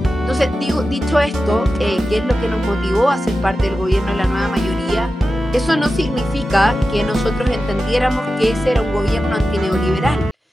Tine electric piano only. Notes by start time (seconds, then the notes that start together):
Already playing: B3 G4
0.04 F#3 A3 D4
0.53 F#3 A3 D4
1.49 F#3 A3 F#4
2.30 F3 A#3 C4
3.11 F3 A#3 C4
4.08 F3 A#3 C4
5.21 C#3 E3 A3 B3 E4
5.69 C#3 E3 A3 B3 E4
6.66 C#3 E3 A3 B3 E4
7.46 D3 G3 B3
8.27 D3 G3 B3
9.07 D3 E3 F#3 A3 E4
9.23 E3 F#3 A3 D4 E4